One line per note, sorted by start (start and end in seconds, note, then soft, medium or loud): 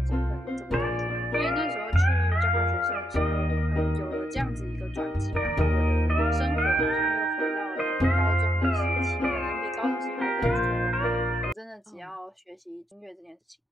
0.00 0.29 C2 medium
0.00 0.11 C4 soft
0.00 0.12 F4 soft
0.00 0.11 C5 medium
0.11 0.48 C4 medium
0.11 0.47 F4 medium
0.11 0.47 A4 medium
0.11 0.46 C5 medium
0.47 0.71 C4 soft
0.47 0.70 F4 medium
0.47 0.71 C5 medium
0.71 1.50 A#1 medium
0.71 1.08 F4 medium
0.71 1.08 G#4 medium
0.71 1.07 A#4 medium
0.71 1.07 D5 medium
0.71 1.34 D5 medium
1.08 1.31 F4 soft
1.08 1.32 G#4 soft
1.08 1.33 D5 medium
1.32 1.69 F4 medium
1.32 1.68 G#4 medium
1.32 1.68 A#4 medium
1.32 1.67 D5 medium
1.32 1.96 F5 medium
1.68 2.54 F4 soft
1.68 2.54 G#4 soft
1.68 2.54 D5 medium
1.93 2.72 F2 loud
1.93 2.31 G#5 loud
2.32 2.93 F5 loud
2.53 2.89 F4 medium
2.53 2.89 G#4 medium
2.53 2.90 A#4 medium
2.53 2.88 D5 medium
2.89 3.14 F4 soft
2.89 3.14 G#4 soft
2.89 3.14 D5 soft
2.89 2.99 D5 medium
3.14 3.93 D#2 medium
3.14 3.50 D#4 medium
3.14 3.51 G4 medium
3.14 3.49 A#4 medium
3.14 3.48 D#5 medium
3.14 5.30 D#5 medium
3.49 3.75 D#4 soft
3.49 3.75 A#4 soft
3.49 3.75 D#5 medium
3.75 4.12 D#4 medium
3.75 4.12 G4 medium
3.75 4.11 A#4 medium
3.75 4.10 D#5 medium
4.11 4.96 D#4 soft
4.11 4.97 A#4 soft
4.11 4.97 D#5 medium
4.36 4.87 A#1 medium
4.96 5.33 D#4 medium
4.96 5.32 G4 medium
4.96 5.33 A#4 medium
4.96 5.33 D#5 medium
5.15 5.31 G2 medium
5.33 5.44 F2 medium
5.33 5.57 D#4 soft
5.33 5.57 A#4 soft
5.33 5.58 A#4 soft
5.33 5.60 D5 medium
5.45 5.56 D#2 medium
5.57 6.79 D#2 loud
5.57 6.17 D#4 medium
5.57 6.16 G4 medium
5.57 6.17 A#4 medium
5.57 6.04 A#4 medium
5.57 6.19 D#5 medium
5.57 6.09 D#5 medium
6.10 6.53 D5 medium
6.10 6.58 F5 medium
6.17 6.54 D#4 medium
6.17 6.54 G4 medium
6.17 6.54 A#4 medium
6.54 6.78 D#4 soft
6.54 6.78 A#4 soft
6.54 6.78 D#5 soft
6.58 6.79 D#5 medium
6.58 6.81 G5 medium
6.78 7.02 A#1 medium
6.78 7.39 D#4 medium
6.78 7.38 G4 medium
6.78 7.39 A#4 medium
6.78 7.40 D#5 medium
6.83 7.74 G5 medium
6.83 7.80 A#5 medium
7.39 7.76 D#4 medium
7.39 7.75 G4 medium
7.39 7.76 A#4 medium
7.39 7.74 D#5 medium
7.76 8.00 D#4 soft
7.76 8.01 A#4 medium
7.76 8.00 C5 medium
7.76 8.00 D#5 medium
7.80 8.01 D#5 medium
8.00 9.21 F2 loud
8.00 8.60 C4 medium
8.00 8.62 F4 medium
8.00 8.60 G#4 medium
8.00 8.61 C5 medium
8.00 8.59 C5 medium
8.04 8.64 F5 medium
8.61 8.97 C4 medium
8.61 8.95 F4 medium
8.61 8.97 G#4 medium
8.61 9.19 G#4 medium
8.61 8.94 C5 medium
8.61 9.24 D5 medium
8.95 9.20 C4 soft
8.95 9.20 F4 soft
8.95 9.21 C5 medium
9.20 9.45 C2 loud
9.20 9.81 C4 medium
9.20 9.83 F4 medium
9.20 9.81 G#4 medium
9.20 10.16 G#4 medium
9.20 9.82 C5 medium
9.25 9.42 C#5 medium
9.42 10.22 C5 medium
9.82 10.18 C4 medium
9.82 10.17 F4 medium
9.82 10.18 G#4 medium
9.82 10.16 C5 medium
10.17 10.42 C4 soft
10.17 10.41 F4 medium
10.17 10.42 G4 medium
10.17 10.42 C5 soft
10.22 10.45 A#4 medium
10.42 11.52 A#1 loud
10.42 11.01 F4 medium
10.42 10.89 F4 medium
10.42 11.02 A#4 medium
10.42 11.05 D#5 medium
10.42 11.03 F5 medium
10.46 10.93 C5 medium
10.93 11.37 A#4 medium
10.93 11.42 D5 medium
11.02 11.52 F4 medium
11.02 11.52 A#4 medium
11.02 11.52 F5 medium
11.43 11.52 C5 medium
11.43 11.52 D#5 medium